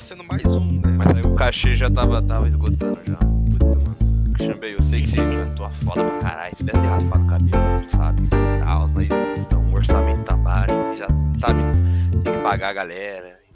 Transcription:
0.31 0.38 F2 medium
0.31 0.38 C3 medium
0.45 0.81 F2 loud
0.45 0.58 F3 medium
0.45 0.58 A3 medium
0.45 0.58 C4 medium
0.70 0.77 F2 medium
0.70 0.77 C3 medium
0.84 1.20 F2 medium
1.09 1.16 F2 medium
1.09 1.16 C3 medium
1.23 1.47 F1 medium
1.23 1.36 F3 medium
1.23 1.36 A3 medium
1.23 1.37 C4 medium
1.64 1.99 G1 medium
1.88 1.95 G2 medium
1.88 1.95 D3 medium
2.02 2.42 G1 loud
2.02 2.15 G3 medium
2.02 2.15 A#3 medium
2.02 2.15 D4 medium
2.42 2.78 D2 medium
2.67 2.74 G2 medium
2.67 2.74 D3 medium
2.81 2.94 G3 medium
2.81 2.94 A#3 medium
2.81 2.94 D4 medium
3.07 3.14 G2 medium
3.07 3.14 D3 medium
3.21 3.57 A1 loud
3.47 3.54 A2 medium
3.61 3.83 C#2 loud
3.61 3.73 E3 medium
3.61 3.73 A3 medium
3.61 3.73 C#4 medium
3.86 3.93 A2 medium
4.00 4.36 A1 medium
4.26 4.32 A2 medium
4.40 4.52 E3 medium
4.40 4.52 A3 medium
4.40 4.52 C#4 medium
4.79 5.93 D2 medium
5.05 5.11 D2 medium
5.05 5.11 A2 medium
5.17 5.30 F3 medium
5.17 5.30 A3 medium
5.17 5.37 D4 medium
5.17 5.31 D4 medium
5.17 5.37 F4 medium
5.17 5.38 A4 loud
5.81 5.89 D2 medium
5.81 5.89 A2 medium
5.95 6.09 F3 medium
5.95 6.09 A3 medium
5.95 6.16 D4 medium
5.95 6.09 D4 medium
5.95 6.16 F4 medium
5.95 6.17 A4 medium
6.21 6.28 D2 medium
6.21 6.29 A2 medium
6.61 6.68 F2 medium
6.61 6.68 C3 medium
6.74 7.11 F2 loud
6.74 6.88 F3 medium
6.74 6.88 A3 medium
6.74 6.94 C4 medium
6.74 6.88 C4 medium
6.74 6.95 F4 medium
6.74 6.95 A4 loud
7.00 7.07 F2 medium
7.00 7.07 C3 medium
7.00 7.06 F4 soft
7.00 7.06 A4 soft
7.14 7.50 F2 medium
7.40 7.47 F2 medium
7.40 7.47 C3 medium
7.52 7.77 F1 medium
7.52 7.66 F3 medium
7.52 7.66 A3 medium
7.52 7.73 C4 medium
7.52 7.67 C4 medium
7.52 7.73 F4 medium
7.52 7.73 A4 loud
7.93 8.29 G1 loud
8.18 8.26 G2 medium
8.18 8.25 D3 medium
8.32 8.72 G1 loud
8.32 8.45 G3 medium
8.32 8.45 A#3 medium
8.32 8.52 D4 loud
8.32 8.45 D4 medium
8.32 8.52 G4 medium
8.32 8.52 A#4 loud
8.72 9.08 D2 medium
8.96 9.04 G2 medium
8.96 9.04 D3 medium
9.10 9.24 G3 medium
9.10 9.24 A#3 medium
9.10 9.30 D4 medium
9.10 9.24 D4 medium
9.10 9.31 G4 medium
9.10 9.31 A#4 loud
9.36 9.44 G2 medium
9.36 9.43 D3 medium
9.51 9.87 A1 loud
9.77 9.83 A2 medium
9.89 10.13 C#2 medium
9.89 10.03 E3 medium
9.89 10.03 A3 medium
9.89 10.09 C#4 medium
9.89 10.03 C#4 medium
9.89 10.09 E4 medium
9.89 10.10 A4 loud
10.15 10.23 A2 medium
10.15 10.21 E4 soft
10.15 10.21 A4 soft
10.30 10.66 A1 medium
10.55 10.62 A2 medium
10.68 10.82 E3 medium
10.68 10.82 A3 medium
10.68 10.88 C#4 medium
10.68 10.82 C#4 medium
10.68 10.88 E4 medium
10.68 10.89 A4 loud
11.09 11.32 D2 medium
11.34 11.41 D2 medium
11.34 11.41 A2 medium
11.47 11.71 D2 medium
11.47 11.61 F3 medium
11.47 11.61 A3 medium
11.47 11.67 D4 medium
11.47 11.61 D4 medium
11.47 11.67 F4 medium
11.47 11.67 A4 medium
11.73 12.22 F2 medium
12.12 12.20 D2 medium
12.12 12.20 A2 medium
12.12 12.18 F4 soft
12.12 12.18 A4 soft
12.25 12.39 F3 medium
12.25 12.39 A3 medium
12.25 12.46 D4 medium
12.25 12.39 D4 medium
12.25 12.46 F4 medium
12.25 12.46 A4 loud
12.51 12.59 D2 medium
12.51 12.59 A2 medium

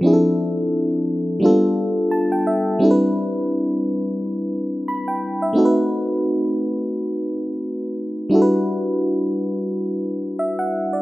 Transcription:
0.01 1.37 F3 medium
0.01 1.38 C4 medium
0.01 1.39 D4 medium
0.06 1.40 E4 medium
0.06 0.13 G#4 medium
0.13 1.44 A4 medium
1.40 2.76 G3 medium
1.40 1.49 A#3 soft
1.40 2.77 D4 medium
1.44 2.80 B3 medium
1.44 2.78 F4 medium
1.44 2.79 A4 medium
2.11 2.30 A5 medium
2.32 2.45 G5 medium
2.47 2.78 E5 medium
2.79 5.17 G3 medium
2.79 5.17 C4 medium
2.79 5.18 D4 medium
2.79 5.19 E4 medium
2.85 2.90 A4 medium
2.91 5.22 B4 medium
4.88 5.06 B5 medium
5.08 5.40 G5 medium
5.42 5.74 E5 medium
5.53 8.26 A3 medium
5.53 8.27 C4 medium
5.53 8.27 D#4 medium
5.53 8.28 F#4 medium
5.58 5.64 A4 medium
5.65 8.32 B4 medium
8.30 11.01 G3 medium
8.30 11.01 D4 medium
8.30 11.01 E4 medium
8.34 11.01 F#4 medium
8.34 8.41 A4 medium
8.42 11.01 B4 medium
10.39 10.58 E5 medium
10.59 10.91 F#5 medium
10.93 11.01 D5 medium

